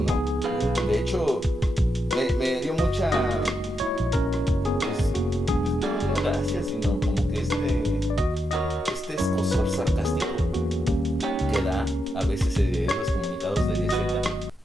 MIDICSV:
0, 0, Header, 1, 6, 480
1, 0, Start_track
1, 0, Tempo, 674157
1, 63, Time_signature, 4, 2, 24, 8
1, 10321, End_track
2, 0, Start_track
2, 0, Title_t, "Clean electric guitar"
2, 0, Program_c, 0, 27
2, 314, Note_on_c, 0, 68, 73
2, 317, Note_on_c, 0, 71, 69
2, 324, Note_on_c, 0, 77, 71
2, 532, Note_off_c, 0, 68, 0
2, 533, Note_off_c, 0, 71, 0
2, 536, Note_off_c, 0, 77, 0
2, 2236, Note_on_c, 0, 66, 68
2, 2238, Note_on_c, 0, 70, 67
2, 2243, Note_on_c, 0, 75, 78
2, 2453, Note_off_c, 0, 66, 0
2, 2453, Note_off_c, 0, 70, 0
2, 2456, Note_off_c, 0, 75, 0
2, 3431, Note_on_c, 0, 66, 69
2, 3438, Note_on_c, 0, 70, 77
2, 3446, Note_on_c, 0, 75, 88
2, 3551, Note_off_c, 0, 66, 0
2, 3555, Note_off_c, 0, 70, 0
2, 3558, Note_off_c, 0, 75, 0
2, 4147, Note_on_c, 0, 66, 65
2, 4151, Note_on_c, 0, 68, 70
2, 4156, Note_on_c, 0, 74, 76
2, 4368, Note_off_c, 0, 66, 0
2, 4370, Note_off_c, 0, 68, 0
2, 4373, Note_off_c, 0, 74, 0
2, 6073, Note_on_c, 0, 66, 64
2, 6082, Note_on_c, 0, 70, 77
2, 6089, Note_on_c, 0, 73, 70
2, 6291, Note_off_c, 0, 66, 0
2, 6295, Note_off_c, 0, 70, 0
2, 6299, Note_off_c, 0, 73, 0
2, 7271, Note_on_c, 0, 66, 76
2, 7276, Note_on_c, 0, 70, 83
2, 7283, Note_on_c, 0, 73, 81
2, 7391, Note_off_c, 0, 66, 0
2, 7393, Note_off_c, 0, 70, 0
2, 7397, Note_off_c, 0, 73, 0
2, 7994, Note_on_c, 0, 63, 67
2, 7998, Note_on_c, 0, 67, 72
2, 8002, Note_on_c, 0, 73, 77
2, 8211, Note_off_c, 0, 63, 0
2, 8213, Note_off_c, 0, 67, 0
2, 8216, Note_off_c, 0, 73, 0
2, 9914, Note_on_c, 0, 66, 75
2, 9921, Note_on_c, 0, 71, 81
2, 9923, Note_on_c, 0, 75, 89
2, 10132, Note_off_c, 0, 66, 0
2, 10135, Note_off_c, 0, 71, 0
2, 10136, Note_off_c, 0, 75, 0
2, 10321, End_track
3, 0, Start_track
3, 0, Title_t, "Tine electric piano"
3, 0, Program_c, 1, 4
3, 0, Control_c, 1, 64, 127
3, 0, Note_on_c, 1, 58, 55
3, 0, Note_on_c, 1, 59, 67
3, 0, Note_on_c, 1, 63, 67
3, 0, Note_on_c, 1, 64, 61
3, 0, Note_on_c, 1, 68, 50
3, 0, Note_on_c, 1, 71, 85
3, 0, Note_on_c, 1, 73, 86
3, 62, Note_on_c, 1, 53, 47
3, 68, Note_off_c, 1, 59, 0
3, 68, Note_off_c, 1, 68, 0
3, 68, Note_on_c, 1, 59, 69
3, 68, Note_on_c, 1, 68, 88
3, 73, Note_off_c, 1, 71, 0
3, 73, Control_c, 1, 64, 0
3, 74, Note_off_c, 1, 63, 0
3, 74, Note_on_c, 1, 63, 53
3, 75, Note_off_c, 1, 73, 0
3, 77, Note_off_c, 1, 64, 0
3, 80, Note_off_c, 1, 58, 0
3, 188, Control_c, 1, 64, 127
3, 521, Note_off_c, 1, 59, 0
3, 549, Note_on_c, 1, 71, 81
3, 555, Note_on_c, 1, 65, 60
3, 560, Note_off_c, 1, 68, 0
3, 754, Note_off_c, 1, 53, 0
3, 760, Note_off_c, 1, 63, 0
3, 1481, Note_off_c, 1, 65, 0
3, 1493, Note_off_c, 1, 71, 0
3, 1502, Note_on_c, 1, 71, 85
3, 1514, Note_on_c, 1, 65, 68
3, 1954, Note_off_c, 1, 71, 0
3, 1960, Note_off_c, 1, 65, 0
3, 1986, Note_on_c, 1, 75, 93
3, 1993, Control_c, 1, 64, 0
3, 1996, Note_on_c, 1, 66, 77
3, 2110, Control_c, 1, 64, 127
3, 2208, Note_off_c, 1, 75, 0
3, 2214, Note_off_c, 1, 66, 0
3, 2220, Note_on_c, 1, 56, 51
3, 2222, Note_on_c, 1, 75, 90
3, 2226, Note_on_c, 1, 58, 48
3, 2233, Note_on_c, 1, 63, 54
3, 2233, Note_on_c, 1, 66, 73
3, 2674, Note_off_c, 1, 75, 0
3, 2680, Note_off_c, 1, 66, 0
3, 2705, Note_on_c, 1, 73, 89
3, 2716, Note_on_c, 1, 64, 65
3, 2913, Note_off_c, 1, 56, 0
3, 2916, Note_off_c, 1, 58, 0
3, 2920, Note_off_c, 1, 63, 0
3, 2927, Note_off_c, 1, 73, 0
3, 2934, Note_off_c, 1, 64, 0
3, 2941, Note_on_c, 1, 70, 84
3, 2953, Note_on_c, 1, 61, 63
3, 3289, Note_off_c, 1, 70, 0
3, 3295, Note_off_c, 1, 61, 0
3, 3314, Note_on_c, 1, 68, 83
3, 3324, Note_on_c, 1, 59, 64
3, 3638, Note_off_c, 1, 68, 0
3, 3643, Note_off_c, 1, 59, 0
3, 3661, Note_on_c, 1, 66, 77
3, 3676, Note_on_c, 1, 58, 55
3, 3885, Note_off_c, 1, 66, 0
3, 3893, Note_off_c, 1, 58, 0
3, 3906, Note_on_c, 1, 68, 81
3, 3910, Note_on_c, 1, 54, 49
3, 3911, Control_c, 1, 64, 0
3, 3915, Note_on_c, 1, 56, 44
3, 3917, Note_on_c, 1, 62, 59
3, 3920, Note_on_c, 1, 59, 65
3, 4030, Control_c, 1, 64, 127
3, 4319, Note_off_c, 1, 59, 0
3, 4338, Note_on_c, 1, 73, 63
3, 4353, Note_off_c, 1, 68, 0
3, 4383, Note_off_c, 1, 73, 0
3, 4385, Note_on_c, 1, 71, 78
3, 4386, Note_off_c, 1, 62, 0
3, 4395, Note_on_c, 1, 62, 59
3, 4858, Note_off_c, 1, 54, 0
3, 4865, Note_off_c, 1, 56, 0
3, 4866, Note_off_c, 1, 62, 0
3, 4867, Note_on_c, 1, 54, 46
3, 4873, Note_on_c, 1, 56, 37
3, 4875, Note_on_c, 1, 62, 46
3, 5081, Note_off_c, 1, 54, 0
3, 5085, Note_off_c, 1, 56, 0
3, 5086, Note_off_c, 1, 62, 0
3, 5333, Note_off_c, 1, 71, 0
3, 5341, Note_on_c, 1, 71, 80
3, 5350, Note_on_c, 1, 62, 68
3, 5754, Note_off_c, 1, 62, 0
3, 5768, Note_on_c, 1, 74, 68
3, 5791, Note_off_c, 1, 71, 0
3, 5818, Note_off_c, 1, 74, 0
3, 5822, Note_on_c, 1, 75, 90
3, 5830, Note_on_c, 1, 66, 75
3, 5831, Control_c, 1, 64, 0
3, 5930, Note_off_c, 1, 75, 0
3, 5937, Note_off_c, 1, 66, 0
3, 5952, Control_c, 1, 64, 127
3, 6058, Note_on_c, 1, 75, 87
3, 6072, Note_on_c, 1, 66, 63
3, 6519, Note_off_c, 1, 66, 0
3, 6534, Note_on_c, 1, 73, 78
3, 6536, Note_on_c, 1, 54, 47
3, 6544, Note_on_c, 1, 70, 48
3, 6546, Note_on_c, 1, 61, 54
3, 6546, Note_on_c, 1, 64, 63
3, 6555, Note_off_c, 1, 75, 0
3, 6768, Note_off_c, 1, 64, 0
3, 6773, Note_on_c, 1, 71, 83
3, 6786, Note_off_c, 1, 73, 0
3, 6786, Note_on_c, 1, 63, 58
3, 7131, Note_off_c, 1, 63, 0
3, 7154, Note_on_c, 1, 68, 78
3, 7163, Note_off_c, 1, 71, 0
3, 7169, Note_on_c, 1, 59, 63
3, 7478, Note_off_c, 1, 68, 0
3, 7486, Note_off_c, 1, 59, 0
3, 7500, Note_on_c, 1, 66, 71
3, 7514, Note_on_c, 1, 58, 57
3, 7609, Note_off_c, 1, 66, 0
3, 7620, Note_off_c, 1, 58, 0
3, 7711, Note_off_c, 1, 54, 0
3, 7715, Note_off_c, 1, 70, 0
3, 7716, Note_off_c, 1, 61, 0
3, 7737, Note_on_c, 1, 67, 77
3, 7741, Note_on_c, 1, 55, 50
3, 7743, Note_on_c, 1, 58, 60
3, 7750, Note_on_c, 1, 61, 55
3, 7751, Control_c, 1, 64, 0
3, 7884, Control_c, 1, 64, 127
3, 8199, Note_off_c, 1, 58, 0
3, 8219, Note_on_c, 1, 70, 71
3, 8224, Note_off_c, 1, 61, 0
3, 8232, Note_on_c, 1, 61, 61
3, 8235, Note_off_c, 1, 67, 0
3, 8434, Note_off_c, 1, 55, 0
3, 9152, Note_off_c, 1, 70, 0
3, 9159, Note_off_c, 1, 61, 0
3, 9173, Note_on_c, 1, 73, 89
3, 9187, Note_on_c, 1, 67, 65
3, 9636, Note_off_c, 1, 67, 0
3, 9660, Note_on_c, 1, 75, 86
3, 9664, Note_on_c, 1, 54, 51
3, 9670, Note_on_c, 1, 56, 46
3, 9671, Note_on_c, 1, 59, 54
3, 9673, Note_off_c, 1, 73, 0
3, 9673, Control_c, 1, 64, 0
3, 9677, Note_on_c, 1, 66, 68
3, 9813, Control_c, 1, 64, 127
3, 9882, Note_off_c, 1, 75, 0
3, 9890, Note_on_c, 1, 75, 92
3, 9894, Note_off_c, 1, 66, 0
3, 9907, Note_on_c, 1, 66, 63
3, 10321, Note_off_c, 1, 54, 0
3, 10321, Note_off_c, 1, 56, 0
3, 10321, Note_off_c, 1, 59, 0
3, 10321, Note_off_c, 1, 66, 0
3, 10321, Note_off_c, 1, 75, 0
3, 10321, End_track
4, 0, Start_track
4, 0, Title_t, "Fingered electric bass"
4, 0, Program_c, 2, 33
4, 68, Note_on_c, 2, 37, 80
4, 277, Note_off_c, 2, 37, 0
4, 443, Note_on_c, 2, 35, 78
4, 862, Note_off_c, 2, 35, 0
4, 1273, Note_on_c, 2, 34, 76
4, 1480, Note_off_c, 2, 34, 0
4, 1993, Note_on_c, 2, 30, 90
4, 2679, Note_off_c, 2, 30, 0
4, 2847, Note_on_c, 2, 34, 68
4, 3147, Note_off_c, 2, 34, 0
4, 3194, Note_on_c, 2, 30, 72
4, 3401, Note_off_c, 2, 30, 0
4, 3561, Note_on_c, 2, 32, 76
4, 3653, Note_off_c, 2, 32, 0
4, 3675, Note_on_c, 2, 29, 79
4, 3881, Note_off_c, 2, 29, 0
4, 3912, Note_on_c, 2, 28, 82
4, 4119, Note_off_c, 2, 28, 0
4, 4287, Note_on_c, 2, 30, 74
4, 4705, Note_off_c, 2, 30, 0
4, 5116, Note_on_c, 2, 28, 66
4, 5533, Note_off_c, 2, 28, 0
4, 5596, Note_on_c, 2, 32, 77
4, 5833, Note_on_c, 2, 39, 82
4, 5844, Note_off_c, 2, 32, 0
4, 6251, Note_off_c, 2, 39, 0
4, 6558, Note_on_c, 2, 42, 83
4, 6974, Note_off_c, 2, 42, 0
4, 7036, Note_on_c, 2, 39, 73
4, 7242, Note_off_c, 2, 39, 0
4, 7403, Note_on_c, 2, 40, 78
4, 7494, Note_off_c, 2, 40, 0
4, 7513, Note_on_c, 2, 40, 71
4, 7720, Note_off_c, 2, 40, 0
4, 7748, Note_on_c, 2, 39, 83
4, 7957, Note_off_c, 2, 39, 0
4, 8125, Note_on_c, 2, 37, 77
4, 8543, Note_off_c, 2, 37, 0
4, 8953, Note_on_c, 2, 35, 77
4, 9160, Note_off_c, 2, 35, 0
4, 9669, Note_on_c, 2, 32, 81
4, 10321, Note_off_c, 2, 32, 0
4, 10321, End_track
5, 0, Start_track
5, 0, Title_t, "Muted fingered electric bass strokes"
5, 1162, Note_on_c, 9, 29, 40
5, 1233, Note_off_c, 9, 29, 0
5, 2714, Note_on_c, 9, 29, 40
5, 2785, Note_off_c, 9, 29, 0
5, 5007, Note_on_c, 9, 29, 40
5, 5078, Note_off_c, 9, 29, 0
5, 8844, Note_on_c, 9, 29, 44
5, 8915, Note_off_c, 9, 29, 0
5, 10321, End_track
6, 0, Start_track
6, 0, Title_t, "Drums"
6, 56, Note_on_c, 9, 42, 70
6, 62, Note_on_c, 9, 36, 107
6, 127, Note_off_c, 9, 42, 0
6, 133, Note_off_c, 9, 36, 0
6, 190, Note_on_c, 9, 42, 38
6, 261, Note_off_c, 9, 42, 0
6, 297, Note_on_c, 9, 42, 65
6, 368, Note_off_c, 9, 42, 0
6, 430, Note_on_c, 9, 42, 49
6, 502, Note_off_c, 9, 42, 0
6, 536, Note_on_c, 9, 42, 87
6, 553, Note_on_c, 9, 37, 91
6, 607, Note_off_c, 9, 42, 0
6, 624, Note_off_c, 9, 37, 0
6, 666, Note_on_c, 9, 42, 44
6, 737, Note_off_c, 9, 42, 0
6, 768, Note_on_c, 9, 42, 66
6, 839, Note_off_c, 9, 42, 0
6, 911, Note_on_c, 9, 42, 43
6, 982, Note_off_c, 9, 42, 0
6, 1014, Note_on_c, 9, 42, 61
6, 1029, Note_on_c, 9, 36, 75
6, 1086, Note_off_c, 9, 42, 0
6, 1101, Note_off_c, 9, 36, 0
6, 1154, Note_on_c, 9, 42, 37
6, 1156, Note_on_c, 9, 36, 79
6, 1163, Note_on_c, 9, 37, 31
6, 1226, Note_off_c, 9, 42, 0
6, 1227, Note_off_c, 9, 36, 0
6, 1234, Note_off_c, 9, 37, 0
6, 1257, Note_on_c, 9, 42, 57
6, 1267, Note_on_c, 9, 36, 93
6, 1328, Note_off_c, 9, 42, 0
6, 1338, Note_off_c, 9, 36, 0
6, 1389, Note_on_c, 9, 42, 40
6, 1460, Note_off_c, 9, 42, 0
6, 1500, Note_on_c, 9, 42, 83
6, 1515, Note_on_c, 9, 37, 95
6, 1572, Note_off_c, 9, 42, 0
6, 1586, Note_off_c, 9, 37, 0
6, 1630, Note_on_c, 9, 42, 41
6, 1634, Note_on_c, 9, 36, 81
6, 1701, Note_off_c, 9, 42, 0
6, 1705, Note_off_c, 9, 36, 0
6, 1746, Note_on_c, 9, 42, 57
6, 1817, Note_off_c, 9, 42, 0
6, 1868, Note_on_c, 9, 42, 46
6, 1939, Note_off_c, 9, 42, 0
6, 1981, Note_on_c, 9, 42, 73
6, 1984, Note_on_c, 9, 36, 102
6, 2052, Note_off_c, 9, 42, 0
6, 2056, Note_off_c, 9, 36, 0
6, 2114, Note_on_c, 9, 42, 39
6, 2185, Note_off_c, 9, 42, 0
6, 2221, Note_on_c, 9, 42, 59
6, 2293, Note_off_c, 9, 42, 0
6, 2356, Note_on_c, 9, 42, 46
6, 2427, Note_off_c, 9, 42, 0
6, 2458, Note_on_c, 9, 42, 82
6, 2476, Note_on_c, 9, 37, 102
6, 2530, Note_off_c, 9, 42, 0
6, 2547, Note_off_c, 9, 37, 0
6, 2591, Note_on_c, 9, 42, 41
6, 2662, Note_off_c, 9, 42, 0
6, 2694, Note_on_c, 9, 42, 65
6, 2765, Note_off_c, 9, 42, 0
6, 2831, Note_on_c, 9, 42, 44
6, 2903, Note_off_c, 9, 42, 0
6, 2935, Note_on_c, 9, 42, 62
6, 2950, Note_on_c, 9, 36, 81
6, 3006, Note_off_c, 9, 42, 0
6, 3021, Note_off_c, 9, 36, 0
6, 3080, Note_on_c, 9, 42, 39
6, 3088, Note_on_c, 9, 37, 31
6, 3151, Note_off_c, 9, 42, 0
6, 3159, Note_off_c, 9, 37, 0
6, 3181, Note_on_c, 9, 42, 62
6, 3189, Note_on_c, 9, 36, 93
6, 3252, Note_off_c, 9, 42, 0
6, 3260, Note_off_c, 9, 36, 0
6, 3311, Note_on_c, 9, 42, 40
6, 3382, Note_off_c, 9, 42, 0
6, 3420, Note_on_c, 9, 42, 89
6, 3434, Note_on_c, 9, 37, 97
6, 3492, Note_off_c, 9, 42, 0
6, 3506, Note_off_c, 9, 37, 0
6, 3551, Note_on_c, 9, 42, 45
6, 3555, Note_on_c, 9, 36, 84
6, 3623, Note_off_c, 9, 42, 0
6, 3626, Note_off_c, 9, 36, 0
6, 3667, Note_on_c, 9, 42, 59
6, 3739, Note_off_c, 9, 42, 0
6, 3790, Note_on_c, 9, 42, 46
6, 3861, Note_off_c, 9, 42, 0
6, 3898, Note_on_c, 9, 42, 74
6, 3904, Note_on_c, 9, 36, 110
6, 3970, Note_off_c, 9, 42, 0
6, 3975, Note_off_c, 9, 36, 0
6, 4030, Note_on_c, 9, 42, 37
6, 4101, Note_off_c, 9, 42, 0
6, 4141, Note_on_c, 9, 42, 63
6, 4212, Note_off_c, 9, 42, 0
6, 4274, Note_on_c, 9, 42, 49
6, 4346, Note_off_c, 9, 42, 0
6, 4382, Note_on_c, 9, 42, 85
6, 4399, Note_on_c, 9, 37, 101
6, 4453, Note_off_c, 9, 42, 0
6, 4471, Note_off_c, 9, 37, 0
6, 4511, Note_on_c, 9, 42, 43
6, 4583, Note_off_c, 9, 42, 0
6, 4616, Note_on_c, 9, 42, 62
6, 4687, Note_off_c, 9, 42, 0
6, 4757, Note_on_c, 9, 42, 44
6, 4828, Note_off_c, 9, 42, 0
6, 4858, Note_on_c, 9, 42, 63
6, 4873, Note_on_c, 9, 36, 79
6, 4930, Note_off_c, 9, 42, 0
6, 4944, Note_off_c, 9, 36, 0
6, 5000, Note_on_c, 9, 36, 90
6, 5001, Note_on_c, 9, 42, 40
6, 5009, Note_on_c, 9, 37, 29
6, 5071, Note_off_c, 9, 36, 0
6, 5072, Note_off_c, 9, 42, 0
6, 5080, Note_off_c, 9, 37, 0
6, 5103, Note_on_c, 9, 42, 62
6, 5110, Note_on_c, 9, 36, 88
6, 5174, Note_off_c, 9, 42, 0
6, 5181, Note_off_c, 9, 36, 0
6, 5238, Note_on_c, 9, 42, 41
6, 5253, Note_on_c, 9, 37, 28
6, 5309, Note_off_c, 9, 42, 0
6, 5324, Note_off_c, 9, 37, 0
6, 5341, Note_on_c, 9, 42, 87
6, 5355, Note_on_c, 9, 37, 94
6, 5412, Note_off_c, 9, 42, 0
6, 5427, Note_off_c, 9, 37, 0
6, 5472, Note_on_c, 9, 42, 43
6, 5477, Note_on_c, 9, 36, 83
6, 5543, Note_off_c, 9, 42, 0
6, 5548, Note_off_c, 9, 36, 0
6, 5590, Note_on_c, 9, 42, 59
6, 5661, Note_off_c, 9, 42, 0
6, 5711, Note_on_c, 9, 42, 47
6, 5782, Note_off_c, 9, 42, 0
6, 5822, Note_on_c, 9, 42, 68
6, 5827, Note_on_c, 9, 36, 105
6, 5893, Note_off_c, 9, 42, 0
6, 5898, Note_off_c, 9, 36, 0
6, 5956, Note_on_c, 9, 42, 41
6, 6027, Note_off_c, 9, 42, 0
6, 6062, Note_on_c, 9, 42, 61
6, 6133, Note_off_c, 9, 42, 0
6, 6197, Note_on_c, 9, 42, 46
6, 6268, Note_off_c, 9, 42, 0
6, 6304, Note_on_c, 9, 42, 88
6, 6322, Note_on_c, 9, 37, 97
6, 6375, Note_off_c, 9, 42, 0
6, 6393, Note_off_c, 9, 37, 0
6, 6433, Note_on_c, 9, 42, 41
6, 6504, Note_off_c, 9, 42, 0
6, 6539, Note_on_c, 9, 42, 62
6, 6610, Note_off_c, 9, 42, 0
6, 6680, Note_on_c, 9, 42, 48
6, 6751, Note_off_c, 9, 42, 0
6, 6781, Note_on_c, 9, 42, 59
6, 6795, Note_on_c, 9, 36, 84
6, 6852, Note_off_c, 9, 42, 0
6, 6866, Note_off_c, 9, 36, 0
6, 6925, Note_on_c, 9, 42, 38
6, 6933, Note_on_c, 9, 37, 31
6, 6996, Note_off_c, 9, 42, 0
6, 7004, Note_off_c, 9, 37, 0
6, 7026, Note_on_c, 9, 42, 61
6, 7032, Note_on_c, 9, 36, 96
6, 7097, Note_off_c, 9, 42, 0
6, 7103, Note_off_c, 9, 36, 0
6, 7159, Note_on_c, 9, 42, 39
6, 7230, Note_off_c, 9, 42, 0
6, 7264, Note_on_c, 9, 42, 80
6, 7278, Note_on_c, 9, 37, 98
6, 7335, Note_off_c, 9, 42, 0
6, 7349, Note_off_c, 9, 37, 0
6, 7392, Note_on_c, 9, 42, 44
6, 7397, Note_on_c, 9, 36, 82
6, 7463, Note_off_c, 9, 42, 0
6, 7468, Note_off_c, 9, 36, 0
6, 7507, Note_on_c, 9, 42, 59
6, 7578, Note_off_c, 9, 42, 0
6, 7627, Note_on_c, 9, 42, 46
6, 7698, Note_off_c, 9, 42, 0
6, 7736, Note_on_c, 9, 42, 67
6, 7742, Note_on_c, 9, 36, 107
6, 7807, Note_off_c, 9, 42, 0
6, 7813, Note_off_c, 9, 36, 0
6, 7868, Note_on_c, 9, 42, 39
6, 7939, Note_off_c, 9, 42, 0
6, 7978, Note_on_c, 9, 42, 65
6, 8049, Note_off_c, 9, 42, 0
6, 8109, Note_on_c, 9, 42, 44
6, 8180, Note_off_c, 9, 42, 0
6, 8213, Note_on_c, 9, 42, 88
6, 8231, Note_on_c, 9, 37, 101
6, 8284, Note_off_c, 9, 42, 0
6, 8302, Note_off_c, 9, 37, 0
6, 8346, Note_on_c, 9, 42, 41
6, 8417, Note_off_c, 9, 42, 0
6, 8452, Note_on_c, 9, 42, 63
6, 8523, Note_off_c, 9, 42, 0
6, 8590, Note_on_c, 9, 42, 45
6, 8661, Note_off_c, 9, 42, 0
6, 8693, Note_on_c, 9, 42, 62
6, 8709, Note_on_c, 9, 36, 76
6, 8764, Note_off_c, 9, 42, 0
6, 8780, Note_off_c, 9, 36, 0
6, 8836, Note_on_c, 9, 36, 83
6, 8838, Note_on_c, 9, 42, 40
6, 8846, Note_on_c, 9, 37, 30
6, 8908, Note_off_c, 9, 36, 0
6, 8909, Note_off_c, 9, 42, 0
6, 8917, Note_off_c, 9, 37, 0
6, 8937, Note_on_c, 9, 42, 57
6, 8946, Note_on_c, 9, 36, 101
6, 9009, Note_off_c, 9, 42, 0
6, 9017, Note_off_c, 9, 36, 0
6, 9069, Note_on_c, 9, 42, 42
6, 9140, Note_off_c, 9, 42, 0
6, 9178, Note_on_c, 9, 42, 87
6, 9192, Note_on_c, 9, 37, 105
6, 9249, Note_off_c, 9, 42, 0
6, 9264, Note_off_c, 9, 37, 0
6, 9308, Note_on_c, 9, 42, 45
6, 9312, Note_on_c, 9, 36, 78
6, 9379, Note_off_c, 9, 42, 0
6, 9384, Note_off_c, 9, 36, 0
6, 9424, Note_on_c, 9, 42, 59
6, 9495, Note_off_c, 9, 42, 0
6, 9544, Note_on_c, 9, 42, 47
6, 9615, Note_off_c, 9, 42, 0
6, 9654, Note_on_c, 9, 42, 71
6, 9660, Note_on_c, 9, 36, 101
6, 9725, Note_off_c, 9, 42, 0
6, 9732, Note_off_c, 9, 36, 0
6, 9790, Note_on_c, 9, 42, 40
6, 9861, Note_off_c, 9, 42, 0
6, 9900, Note_on_c, 9, 42, 62
6, 9971, Note_off_c, 9, 42, 0
6, 10032, Note_on_c, 9, 42, 45
6, 10103, Note_off_c, 9, 42, 0
6, 10134, Note_on_c, 9, 42, 89
6, 10152, Note_on_c, 9, 37, 98
6, 10206, Note_off_c, 9, 42, 0
6, 10223, Note_off_c, 9, 37, 0
6, 10264, Note_on_c, 9, 42, 42
6, 10321, Note_off_c, 9, 42, 0
6, 10321, End_track
0, 0, End_of_file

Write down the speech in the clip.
¿no? De hecho, me, me dio mucha, pues, pues no, no gracias, sino como que este, este escosor sarcástico que da a veces leer los comunicados de DZ,